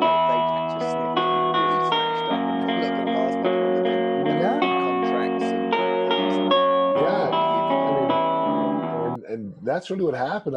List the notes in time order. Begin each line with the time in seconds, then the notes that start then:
0.02 E2 E4
0.81 B3
1.17 E3 F#4
1.54 F#4
1.92 A#4
2.30 F#2 A#3
2.68 A#3
3.07 A#3
3.45 F#3 A#3
3.85 A#3
4.26 A#3
4.62 F#2 F#4
5.03 A#3
5.41 A#3
5.73 A#4
5.79 F#3
6.11 A#4
6.18 G2
6.51 C#5
6.56 F#2
6.95 E2 G3
7.33 E4
7.70 C#4
8.09 E3 E4
8.46 D2
8.83 E2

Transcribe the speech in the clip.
Like if they catch a sniff that you're really smashed up and not going to last much longer, then Well, that would affect yeah. contracts and different things. And they'd be Yeah. looking at you thinking, mean, "Mm, yeah, And and that's really what happened.